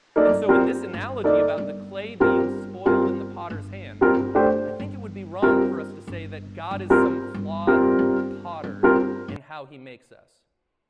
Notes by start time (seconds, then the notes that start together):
0.16 A#3 D#4 A4 D5
0.29 G1
0.49 G3 C4 F4 A#4
0.93 G1
1.24 A#3 D#4 A4 D5
1.58 G1
2.20 G1 G3 C4 F4 A#4
2.86 G1 G3 C4 F4 A#4
3.50 G1
4.01 G3 C4 F4 A#4
4.15 G1
4.35 A3 D4 G4 C5
4.80 G1
5.42 G1 G3 C4 F4 A#4
6.07 G1
6.71 G1
6.90 G3 C4 F4 A#4
7.34 G1
7.67 G3 C4 F4 A#4
7.99 G1
8.64 G1
8.83 G3 C4 F4 A#4
9.28 G1